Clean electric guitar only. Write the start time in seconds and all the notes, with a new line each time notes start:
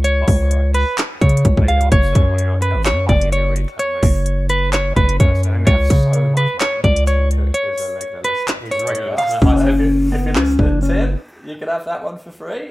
0.04 C#5
0.75 B4
1.21 C#5
1.68 F5
1.92 C#5
2.62 B4
2.86 C#5
3.09 D5
3.33 C#5
3.79 C#5
4.50 B4
4.73 C#5
4.96 B4
5.20 C#5
5.67 C#5
6.37 B4
6.61 C#5
6.84 D5
7.07 C#5
7.54 C#5
8.25 B4
8.71 C#5
9.18 F5
9.42 C#4
10.12 B3
10.36 C#4
10.59 D4
10.83 C#4